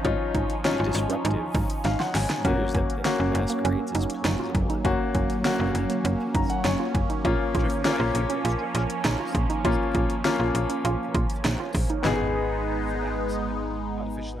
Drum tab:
HH |x-xxx-xxx-xxx-ox|x-xxx-xxx-xxx-xx|x-xxx-xxx-xxx-xx|x-xxx-xxx-xxx-xx|
CP |----------------|----------------|----------------|----------------|
SD |----o-------oooo|----o-------o---|----o-------o---|----o-------o---|
FT |----------------|----------------|----------------|----------------|
BD |o-o-------o-----|o-o-----------o-|o-o-------o---o-|o-o-----------o-|

HH |x-xxx-xxx-xxx-ox|----------------|
CP |----------------|x---------------|
SD |----o-------o---|o---------------|
FT |----------------|o---------------|
BD |o-o-------o---o-|----------------|